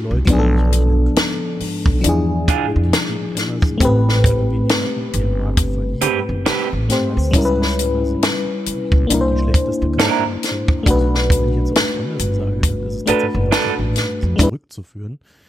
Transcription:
Already playing: A3 D4 F#4 G4
0.11 C2
0.25 B1 F3 B3, kick, closed hi-hat
0.30 D4 G#4
0.39 A4
0.73 closed hi-hat
1.16 snare, closed hi-hat
1.60 muted upright bass stroke, open hi-hat
1.86 B1, kick
2.01 E2 F3 D4, closed hi-hat
2.06 E4 G#4
2.48 D4 F4 G#4, kick, closed hi-hat
2.76 F2
2.93 snare, closed hi-hat
3.37 snare, closed hi-hat
3.62 kick
3.78 A1 A3 C4, kick, closed hi-hat
3.83 G4 B4
4.09 snare
4.24 kick, closed hi-hat
4.69 snare, closed hi-hat
5.13 G1, closed hi-hat
5.57 kick, closed hi-hat
6.01 C4 G4 B4, muted upright bass stroke, closed hi-hat
6.29 F#1
6.46 C4 G4 B4, muted upright bass stroke, snare, closed hi-hat
6.73 A1
6.89 A3 C4 G4 C5, snare, closed hi-hat
7.17 D2
7.31 C#2 G3 C#4, kick, closed hi-hat
7.36 E4 A#4
7.45 B4
7.62 snare
7.79 closed hi-hat
8.22 snare, closed hi-hat
8.66 muted upright bass stroke, closed hi-hat
8.92 C#2, kick
9.07 C2 A#3 D4, closed hi-hat
9.12 E4 A#4
9.21 C5
9.54 kick, closed hi-hat
9.82 D2
9.99 D4 E4 A#4, snare, closed hi-hat
10.43 snare, closed hi-hat
10.68 kick
10.83 B1 A3 D4, kick, closed hi-hat
10.88 F#4 B4
11.15 snare
11.30 kick, closed hi-hat
11.75 snare, closed hi-hat
12.19 G1, closed hi-hat
12.63 kick, closed hi-hat
13.06 A3 D4 F#4 A4 B4, muted upright bass stroke, closed hi-hat
13.35 F#1
13.52 D4 A4 B4, muted upright bass stroke, snare, closed hi-hat
13.79 A1
13.96 snare, closed hi-hat
14.23 F2
14.36 E2 G#3 D4, kick, closed hi-hat
14.41 E4 B4

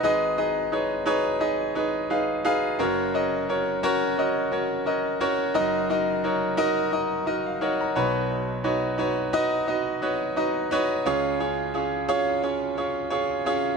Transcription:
0.03 G#1 G#2 D#4 G#4 B4 D#5
0.38 D#4 G#4 B4 D#5
0.72 D#4 G#4 B4 C#5
1.06 D#4 G#4 B4 C#5
1.40 D#4 G#4 B4 D#5
1.75 D#4 G#4 B4 C#5
2.10 D#4 G#4 B4 F5
2.45 D#4 G#4 B4 F5
2.79 F#1 F#2 C#4 F#4 A#4 C#5
3.14 C#4 F#4 A#4 D#5
3.49 C#4 F#4 A#4 C#5
3.83 C#4 F#4 A#4 C#5
4.18 C#4 F#4 A#4 D#5
4.52 C#4 F#4 A#4 C#5
4.86 C#4 F#4 A#4 D#5
5.20 C#4 F#4 A#4 C#5
5.54 F#1 F#2 D#4 F#4 A#4 D#5
5.90 D#4 F#4 A#4 D#5
6.24 D#4 F#4 A#4 C#5
6.57 D#4 F#4 A#4 D#5
6.92 D#4 F#4 A#4 D#5
7.26 D#4 F#4 A#4 D#5
7.46 F5
7.61 D#4 F#4 A#4 C#5 F#5
7.81 A#5
7.95 B1 B2 D#4 F#4 B4 C#5 B5
8.64 D#4 F#4 B4 C#5
8.98 D#4 F#4 B4 C#5
9.33 D#4 F#4 B4 D#5
9.67 D#4 F#4 B4 D#5
10.02 D#4 F#4 B4 C#5
10.36 D#4 F#4 B4 D#5
10.71 D#4 F#4 B4 C#5
11.06 C#2 C#3 C#4 F4 G#4 C#5
11.40 C#4 F4 G#4 C#5
11.74 C#4 F4 G#4 C#5
12.09 C#4 F4 G#4 C#5
12.43 C#4 F4 G#4 C#5
12.77 C#4 F4 G#4 C#5
13.10 C#4 F4 G#4 C#5
13.45 C#4 F4 G#4 C#5

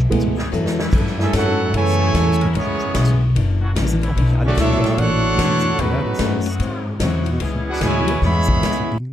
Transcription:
Already playing: B1
0.10 C#2 E3 F#3 G#3 A3 B3 E4 A4, kick, ride
0.37 E3 A3 B3 G#4, snare
0.52 E2 F#3 B3 E4 A4, hi-hat pedal
0.66 snare
0.78 F#2 E3 A3 B3 E4, snare
0.92 F#2 F#3 B3 E4 A4, kick, crash
1.07 snare
1.19 A3 C#4 E4 G#4 A4 E5, snare
1.33 G#2 F#3 B3 C#4 E4 F#4 A4 C#5 F#5, kick, snare, hi-hat pedal, ride
1.73 F#2 C#3 E3 F#3 A3 B3 E4 A4 C#5 G#5, kick, ride
1.99 E3 A3 B3 G#4
2.14 E2 F#3 B3 E4 A4, kick, snare, hi-hat pedal, ride
2.40 E3 B3 C#4 A#4, ride
2.54 C#2 C#3 E3 G#3 B3 C#4 E4 G#4 C#5, kick, ride
2.94 B1 C#3 G#3 B3 E4, kick, snare, hi-hat pedal, ride
3.35 F#1 F#2 E3 A#3 D4, kick, ride
3.61 E3 A#3 D4 F#4
3.75 A1 F#2 E3 A#3 D4, kick, snare, hi-hat pedal, ride
4.03 D3 A3 C#4 E4, ride
4.16 B1 B2 E3 A3 D4, kick, ride
4.44 F#3 A3 C#4 D4 F#4 D5
4.57 C#2 B2 E3 F#3 A3 D4 E4 C#5 E5, kick, snare, hi-hat pedal, ride
4.61 D4 A4
4.71 snare
4.83 muted upright bass stroke, snare, ride
4.97 A1 B2 E3 A3 D4 F#4 A4 C#5 F#5, kick, ride
5.37 E2 B2 D3 E3 A3 D4 E4 C#5, kick, snare, hi-hat pedal, ride
5.78 D#2 C#3 D#3 F#3 A3 B3 C#4 D#4 F#4 B4, kick, ride
6.04 muted upright bass stroke
6.18 F#2 D#3 A3 C#4 F#4, kick, snare, hi-hat pedal, ride
6.46 E3 G#3 C4 F#4, ride
6.58 G#2 F#3 C4 E4, kick, ride
6.99 E2 G#2 E3 F#3 G#3 C4 E4 F#4, kick, snare, hi-hat pedal, ride
7.26 ride
7.39 C#2 C#3 E3 G#3 B3 C#4 E4 G#4, kick, ride
7.68 D4 F#4 G#4 B4 F#5
7.80 D2 B2 C#3 E3 G#3 B3 E4 G#5, kick, snare, hi-hat pedal, ride
7.84 E4 B4 C#5
8.08 ride
8.22 E2 C#3 E3 G#3 B3 E4 G#4 C#5 E5 B5, kick, snare
8.48 kick
8.63 C#2 C#3 G#3 B3 E4, kick, snare, hi-hat pedal, ride

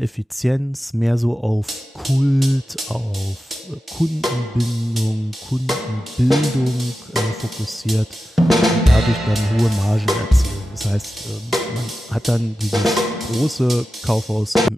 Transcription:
1.68 closed hi-hat
2.05 closed hi-hat
2.42 closed hi-hat
2.78 closed hi-hat
3.14 open hi-hat
3.51 closed hi-hat
3.88 open hi-hat
4.24 cross-stick, closed hi-hat
4.60 open hi-hat
4.96 closed hi-hat
5.33 open hi-hat
5.69 cross-stick, closed hi-hat
6.06 open hi-hat
6.30 snare
6.43 closed hi-hat
6.66 open hi-hat
6.80 open hi-hat
7.16 cross-stick, closed hi-hat
7.40 open hi-hat
7.52 open hi-hat
7.89 closed hi-hat
8.13 open hi-hat
8.38 high tom
8.50 snare
8.62 snare
8.86 kick, crash
9.36 closed hi-hat
9.59 open hi-hat
9.72 open hi-hat
10.08 cross-stick, closed hi-hat
10.31 kick, open hi-hat
10.45 open hi-hat
10.81 closed hi-hat
11.04 open hi-hat
11.17 open hi-hat
11.53 cross-stick, closed hi-hat
11.76 open hi-hat
11.89 open hi-hat
12.25 closed hi-hat
12.61 open hi-hat
12.73 snare
12.85 snare
12.96 cross-stick, closed hi-hat
13.21 open hi-hat
13.33 open hi-hat
13.70 closed hi-hat
13.94 open hi-hat
14.07 open hi-hat
14.55 snare

